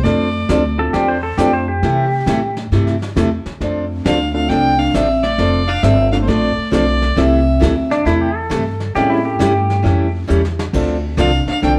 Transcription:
0.04 F2 F3 A3 C4 D4 A4 D5, brush sweep, snare
0.49 D2 F3 C4 D4 A4, snare, hi-hat pedal
0.77 A3 C4 D4 F4 A4
0.93 E2 F3 C4 D4 G4 A4, brush sweep, snare
1.08 C5
1.23 A4
1.37 F2 F3 A3 C4 D4 F4 G4 A4, snare, hi-hat pedal
1.53 C5
1.68 G4
1.82 C3 E3 A3 C4 E4 G4 A4, brush sweep, snare
2.26 A2 C3 E3 A3 E4 A4, snare, hi-hat pedal
2.57 snare
2.72 G2 C3 E3 A3 E4 A4, brush sweep, snare
2.87 snare
3.02 snare
3.16 E2 C3 E3 A3 E4 A4, snare, hi-hat pedal
3.46 muted upright bass stroke, snare
3.60 F2 F3 A3 C4 D4 F4 A4, brush sweep, snare
4.05 D2 F3 C4 D4 A4 F5, snare, hi-hat pedal
4.34 A3 C4 D4 F4 A4 F5
4.49 C2 F3 C4 D4 A4 G5, brush sweep, snare
4.79 D4 F5
4.94 A1 F3 C4 D4 A4 E5, snare, hi-hat pedal
5.23 A3 D5, snare
5.38 F1 F3 C4 D4 A4, brush sweep, snare
5.68 D4 F5
5.83 G1 F3 C4 D4 A4 E5, snare, hi-hat pedal
6.12 A3 C4 D4 F4 A4 F5, snare
6.23 A3 C5
6.27 A1 F3 A3 C4 D4 A4 D5, brush sweep, snare
6.57 muted upright bass stroke
6.71 B1 F3 A3 C4 D4 F4 A4 C5 D5, snare, hi-hat pedal
7.02 snare
7.16 C2 C3 E3 A3 C4 E4 G4 A4 E5, brush sweep, snare
7.60 D2 C3 E3 A3 E4 A4, snare, hi-hat pedal
7.91 D4, snare
8.05 E2 C3 E3 A3 E4 A4, brush sweep, snare
8.21 G4
8.36 A4
8.50 G2 C3 E3 A3 E4 A4, snare, hi-hat pedal
8.80 snare
8.95 A2 E3 G3 G#3 C4 C#4 D#4 E4 F#4 G4 G#4 A4, brush sweep, snare
9.10 E4
9.24 A3 C#4 E4 G4 A4
9.39 G2 E3 G3 C#4 E4 A4, snare, hi-hat pedal
9.70 snare
9.82 F2 E3 G3 C#4 E4 A4, brush sweep, snare
10.27 E2 E3 G3 C#4 E4 A4, hi-hat pedal
10.45 snare
10.59 snare
10.73 D2 D3 F3 A3 C4 D4 F4 A4, brush sweep, kick, snare, crash
11.17 C2 D3 F3 C4 D4 A4 F5, snare, hi-hat pedal
11.47 D4 F5, muted upright bass stroke, snare
11.62 B1 D3 F3 C4 D4 A4 G5, brush sweep, snare

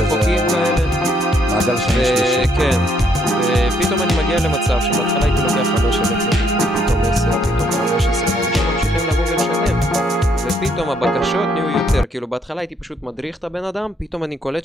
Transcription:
Already playing: F4 C5 G5 D#6
0.09 shaker
0.21 kick, shaker
0.37 shaker
0.47 F3 C4 D#4 G4, shaker
0.65 shaker
0.77 C#2, kick, shaker
0.92 low conga, shaker
1.01 F3 C4
1.05 D#4 G4, shaker
1.20 shaker
1.33 kick, shaker
1.49 shaker
1.60 high conga, shaker
1.76 shaker
1.88 kick, snare, shaker
2.04 shaker
2.16 shaker
2.32 shaker
2.44 C#2, kick, shaker
2.57 F3 C4 D#4 G4, shaker
2.71 F2, shaker
2.87 shaker
2.99 F1 G#3 F5, kick, shaker
3.15 low conga, shaker
3.24 F3 G#3, shaker
3.28 D#4 G4
3.42 shaker
3.55 kick, shaker
3.70 shaker
3.82 high conga, shaker
3.97 high conga, shaker
4.09 F3 G#3 D#4 G4, kick, snare, shaker
4.38 D#2, shaker
4.53 shaker
4.65 kick, shaker
4.81 shaker
4.92 F3 G#3 D#4 G4, shaker
5.08 shaker
5.21 F1, kick, shaker
5.37 low conga, shaker
5.46 F3 G#3, shaker
5.51 D#4 G4
5.64 shaker
5.77 kick, shaker
5.92 shaker
6.04 high conga, shaker
6.20 shaker
6.32 kick, snare, shaker
6.48 shaker
6.59 F3 G#3 D#4 G4, shaker
6.74 F3 G#3 D#4 F4, shaker
6.88 F1, kick, shaker
7.03 shaker
7.16 A#1, shaker
7.30 F3 A#3 C#4 G#4, shaker
7.43 A#1 F4 A#4 G#5 C#6, kick, shaker
7.59 low conga, shaker
7.69 F3 A#3, shaker
7.73 C#4 G#4
7.87 shaker
7.99 kick, shaker
8.14 shaker
8.27 high conga, shaker
8.42 high conga, shaker
8.54 F3 A#3 C#4 G#4, kick, snare, shaker
8.82 G#1, shaker
8.98 shaker
9.11 kick, shaker
9.26 shaker
9.37 F3 A#3 C#4 G#4, shaker
9.54 shaker
9.66 A#1, kick, shaker
9.82 low conga, shaker
9.91 F3 A#3, shaker
9.95 C#4 G#4
10.10 shaker
10.22 kick, shaker
10.38 shaker
10.50 high conga, shaker
10.65 low conga, shaker
11.03 F3 A#3 C#4 G#4
11.18 F3 A#3 C#4 G4
11.74 F3 G#3 D#4 G4
11.88 F1 G#3 F4 G5 D#6, kick, shaker

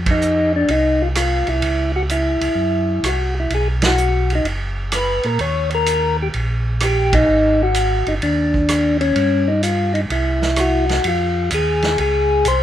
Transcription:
Already playing: F2
0.06 kick, ride
0.11 D#4
0.21 hi-hat pedal
0.56 D4
0.68 C2 D#4, ride
1.02 F4
1.15 F4, cross-stick, hi-hat pedal, ride
1.47 C2 E4, ride
1.62 C#2, ride
1.96 F#4
2.09 E4, hi-hat pedal, ride
2.41 C#2, ride
2.55 F#2
3.03 C2 F#4, cross-stick, hi-hat pedal, ride
3.40 E4
3.50 B1, ride
3.54 G#4
3.82 F#4, snare, ride
3.98 hi-hat pedal
4.30 ride
4.35 D#4
4.45 F#1, ride
4.92 B4, cross-stick, hi-hat pedal, ride
5.23 A#2 A#4, ride
5.39 D#2 C#5, ride
5.70 A#4, ride
5.86 hi-hat pedal, ride
6.22 G4
6.34 A#1, ride
6.80 G4, cross-stick, hi-hat pedal, ride
7.13 D#4, kick, ride
7.28 G#1
7.63 F#4
7.74 hi-hat pedal, ride
8.06 G1 D#4, ride
8.22 D#2 D4, ride
8.54 kick
8.69 cross-stick, hi-hat pedal, ride
9.01 C#4, ride
9.16 G2, ride
9.48 D#4
9.63 F4, hi-hat pedal, ride
9.94 D#4, ride
10.10 C2 E4, ride
10.42 snare
10.56 F#4, cross-stick, hi-hat pedal, ride
10.89 snare, ride
11.04 F2 F4, ride
11.51 D#2 G#4, hi-hat pedal, ride
11.82 snare, ride
11.98 C#2 G#4, ride
12.45 C2 C5, hi-hat pedal, ride

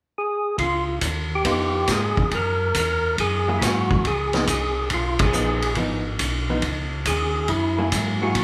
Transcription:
0.18 G#4
0.58 C#2 F4, kick, ride
1.01 D#2, kick, hi-hat pedal, ride
1.35 G4
1.45 F2 B3 D#4 F4, kick, ride
1.88 G#2 G#4, kick, snare, hi-hat pedal, ride
2.17 G#2, kick
2.31 F#2 A#4, kick, ride
2.74 E2 A#4, kick, hi-hat pedal, ride
3.18 F#2 G#4, kick, ride
3.48 F#3 A#3 E4 G#4
3.59 G#2 E4, kick, snare, hi-hat pedal, ride
3.63 F#4
3.91 kick
4.05 C#2 G#4, kick, ride
4.33 F3 B3 D#4, snare, ride
4.47 C2 G#4, kick, hi-hat pedal, ride
4.90 B1 F4, kick, ride
5.19 G#4, kick, ride
5.33 A#1 F3 B3 D#4, hi-hat pedal
5.62 ride
5.75 G#1 F3 B3 D#4, kick, ride
6.19 B1, kick, hi-hat pedal, ride
6.50 F3 B3 D#4
6.62 C#2, kick, ride
7.05 D#2 G#4, kick, hi-hat pedal, ride
7.48 F#2 E4, kick, ride
7.78 F#3 A#3 E4 G#4
7.92 G#2, kick, hi-hat pedal, ride
8.22 F#3 A#3 E4 F#4 G#4
8.35 A#2, kick, ride

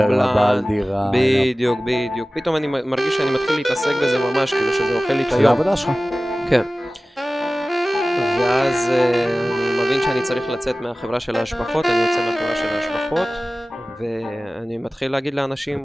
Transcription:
0.09 muted clean electric guitar stroke
0.23 F3 B3 E4 B4
0.36 F3 B3 E4 A4
0.49 muted clean electric guitar stroke
0.62 F3 B3 E4 A4
0.76 muted clean electric guitar stroke
1.13 F3 B3 E4 B4
1.39 muted clean electric guitar stroke
1.53 muted clean electric guitar stroke
1.66 F3 B3 E4 A4
1.79 muted clean electric guitar stroke
1.92 F3 B3 E4 A4
2.19 muted clean electric guitar stroke
2.31 F3 B3 E4 A4
2.44 muted clean electric guitar stroke
2.57 F3 B3 E4 B4
2.70 muted clean electric guitar stroke
2.84 muted clean electric guitar stroke
2.97 G4
3.22 F3 B3 E4 B4
3.48 A#4, muted clean electric guitar stroke
3.62 B4, muted clean electric guitar stroke
3.75 F3 B3 E4 A4
3.83 A#4
3.90 muted clean electric guitar stroke
4.00 F3 B3 E4 A4 B4
4.16 G4
4.27 muted clean electric guitar stroke
4.34 G4
4.40 F3 B3 E4 B4
4.52 F3 B3 E4 G4 A4
4.68 muted clean electric guitar stroke
4.79 F3 B3 E4 A4
4.93 muted clean electric guitar stroke
5.05 F4
5.30 F3 B3 D4 E4 B4
5.58 muted clean electric guitar stroke
5.72 muted clean electric guitar stroke
5.84 F3 B3 E4 F4 A4
5.98 muted clean electric guitar stroke
6.10 F3 B3 E4 F4 A4
6.36 muted clean electric guitar stroke
6.51 F3 B3 E4 A4
6.63 muted clean electric guitar stroke
6.77 F3 B3 E4 B4
6.90 muted clean electric guitar stroke
7.03 muted clean electric guitar stroke
7.17 D4
7.40 F3 B3 E4 B4
7.67 F4, muted clean electric guitar stroke
7.81 muted clean electric guitar stroke
7.85 G4
7.93 F3 B3 E4 A4
8.02 F4
8.07 muted clean electric guitar stroke
8.19 F3 B3 E4 A4
8.38 G4
8.45 muted clean electric guitar stroke
8.59 F3 B3 E4 F4 B4
8.72 F3 B3 E4 A4
8.86 muted clean electric guitar stroke
8.97 F3 B3 E4 A4
9.12 F4, muted clean electric guitar stroke
9.26 G4
9.50 F3 B3 E4 B4
9.76 muted clean electric guitar stroke
9.89 muted clean electric guitar stroke
10.02 F3 B3 E4 A4
10.16 muted clean electric guitar stroke
10.28 F3 B3 E4 A4
10.54 muted clean electric guitar stroke
10.68 F3 B3 E4 A4
10.81 muted clean electric guitar stroke
10.95 F3 B3 E4 B4
11.07 muted clean electric guitar stroke
11.22 muted clean electric guitar stroke
11.34 C4
11.51 A#3
11.59 A#3 D4 G4 C5
11.68 D4
11.84 F4, muted clean electric guitar stroke
11.99 muted clean electric guitar stroke
12.13 A#3 D4 G4 A#4
12.28 muted clean electric guitar stroke
12.36 D#4
12.41 A#3 D4 G4 A#4
12.66 muted clean electric guitar stroke
12.81 A#3 D4 G4 C5
12.89 A#3 D4
12.94 D4 G4 A#4
13.07 muted clean electric guitar stroke
13.16 A#3 D4 G4 A#4
13.32 muted clean electric guitar stroke
13.70 A#3 D4 G4 C5
13.97 muted clean electric guitar stroke
14.11 muted clean electric guitar stroke
14.22 A#3 D4 G4 A#4
14.38 muted clean electric guitar stroke
14.50 muted clean electric guitar stroke

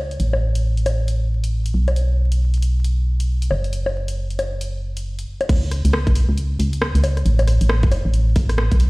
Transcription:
Already playing: C#2
0.11 closed hi-hat
0.20 A1, closed hi-hat
0.33 high bongo
0.55 closed hi-hat
0.77 closed hi-hat
0.86 closed hi-hat, high bongo
1.08 closed hi-hat
1.44 closed hi-hat
1.66 closed hi-hat
1.74 B1
1.88 closed hi-hat, high bongo
1.96 closed hi-hat
2.32 closed hi-hat
2.54 closed hi-hat
2.62 closed hi-hat
2.84 closed hi-hat
3.20 closed hi-hat
3.42 closed hi-hat
3.51 F#1, high bongo
3.64 closed hi-hat
3.73 closed hi-hat
3.86 high bongo
4.08 closed hi-hat
4.31 closed hi-hat
4.39 closed hi-hat, high bongo
4.61 closed hi-hat
4.97 closed hi-hat
5.19 closed hi-hat
5.41 closed hi-hat, high bongo
5.49 C#2, kick, closed hi-hat, crash
5.71 cross-stick, open hi-hat
5.85 C#2, closed hi-hat
5.93 cross-stick
6.07 B1, kick, closed hi-hat
6.16 open hi-hat
6.29 C#2
6.38 closed hi-hat
6.59 C#2, open hi-hat
6.73 closed hi-hat
6.82 cross-stick
6.95 C#2, closed hi-hat
7.04 open hi-hat, high bongo
7.17 cross-stick, closed hi-hat
7.26 A1, closed hi-hat
7.39 open hi-hat, high bongo
7.47 cross-stick, open hi-hat
7.61 A1, closed hi-hat
7.69 cross-stick
7.83 F#1, kick, closed hi-hat
7.92 open hi-hat, high bongo
8.05 A1
8.14 closed hi-hat
8.36 A1, kick, open hi-hat
8.49 cross-stick, open hi-hat
8.58 cross-stick
8.71 B1, kick, closed hi-hat
8.80 open hi-hat

